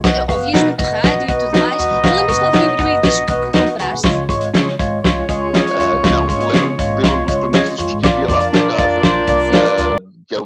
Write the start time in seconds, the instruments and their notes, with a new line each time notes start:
0.04 upright bass B1, tine electric piano B3 F#4 D#5, kick, snare, closed hi-hat
0.28 upright bass F#1, tine electric piano B3 F#4 F5, kick, closed hi-hat
0.53 upright bass B2, tine electric piano B3 F#4 A#4, clean electric guitar D#4 F#4 B4 D#5, snare, closed hi-hat
0.78 upright bass F#1, tine electric piano B3 F#4 D#5, kick, closed hi-hat
1.03 upright bass A#1, tine electric piano B3 F#4 D#5, horn section D#4 F#4 B4 D#5, kick, snare, closed hi-hat
1.28 upright bass B1, tine electric piano B3 F#4 D#5, kick, closed hi-hat
1.53 tine electric piano B3 F#4 D#5, clean electric guitar D#4 F#4 B4 D#5, snare, closed hi-hat
1.78 upright bass D#2, tine electric piano B3 F#4 D#5, closed hi-hat
1.91 upright bass A#1
2.03 upright bass B1, tine electric piano B3 F#4 F5, kick, snare, closed hi-hat
2.28 upright bass F#1, tine electric piano B3 F#4 D#5, kick, closed hi-hat
2.53 upright bass B2, tine electric piano B3 F#4 C#5, clean electric guitar D#4 F#4 B4 D#5, snare, closed hi-hat
2.67 snare
2.79 upright bass F#1, tine electric piano B3 F#4 D#5, kick, closed hi-hat
3.03 upright bass A#1, tine electric piano B3 F#4 D#5, kick, snare, closed hi-hat
3.28 upright bass B1, tine electric piano B3 F#4 D#5, kick, closed hi-hat
3.53 upright bass D#2, tine electric piano B3 F#4 D#5, clean electric guitar D#4 F#4 B4 D#5, snare, closed hi-hat
3.66 closed hi-hat
3.79 upright bass C#2, tine electric piano B3 F#4 G#4, closed hi-hat
3.92 upright bass B1
4.03 upright bass C#2, tine electric piano G#3 F4 C#5, kick, snare, closed hi-hat
4.28 upright bass G#1, tine electric piano G#3 F4 C#5, kick, closed hi-hat
4.41 closed hi-hat
4.54 upright bass C#3, tine electric piano G#3 F4 C#5, clean electric guitar C#4 F4 G#4 C#5, snare, closed hi-hat
4.68 snare
4.79 upright bass G#1, tine electric piano G#3 F4 C#5, kick, closed hi-hat
5.03 upright bass C2, tine electric piano G#3 F4 C#5, horn section C#4 F4 G#4 C#5, kick, snare, closed hi-hat
5.29 upright bass C#2, tine electric piano G#3 F4 G#4, kick, closed hi-hat
5.53 tine electric piano G#3 F4 C#5, clean electric guitar C#4 F4 G#4 C#5, snare, closed hi-hat
5.67 closed hi-hat
5.78 upright bass F2, tine electric piano G#3 F4 C#5, closed hi-hat
5.91 upright bass C2
6.03 upright bass C#2, tine electric piano G#3 F4 C#5, kick, snare, closed hi-hat
6.27 upright bass G#1, tine electric piano G#3 F4 C#5, kick, closed hi-hat
6.40 closed hi-hat
6.53 upright bass C#3, tine electric piano G#3 F4 C#5, clean electric guitar C#4 F4 G#4 C#5, snare, closed hi-hat
6.78 upright bass G#1, tine electric piano G#3 F4 C#5, kick, closed hi-hat
7.03 upright bass C2, tine electric piano G#3 F4 C#5, kick, snare, closed hi-hat
7.28 upright bass C#2, tine electric piano G#3 F4 C#5, kick, closed hi-hat
7.53 tine electric piano G#3 F4 D#5, clean electric guitar C#4 F4 G#4 C#5, snare, closed hi-hat
7.66 closed hi-hat
7.78 upright bass F2, tine electric piano G#3 F4 C#5, closed hi-hat
7.91 upright bass G#1
8.03 upright bass A#1, tine electric piano A#3 F4 D5, horn section D4 F4 A#4 D5, kick, snare, closed hi-hat
8.28 upright bass F2, tine electric piano A#3 F4 D5, kick, closed hi-hat
8.40 closed hi-hat
8.53 upright bass A#2, tine electric piano A#3 F4 D5, clean electric guitar D4 F4 A#4 D5, snare, closed hi-hat
8.78 upright bass F2, tine electric piano A#3 F4 D5, kick, closed hi-hat
9.03 upright bass A#1, tine electric piano A#3 F4 C5, kick, snare, closed hi-hat
9.27 upright bass C2, tine electric piano A#3 F4 D5, kick, closed hi-hat
9.52 tine electric piano A#3 F4 D5, clean electric guitar D4 F4 A#4 D5, snare, closed hi-hat
9.65 closed hi-hat
9.78 upright bass D2, tine electric piano A#3 F4 D5, closed hi-hat
9.90 upright bass G#1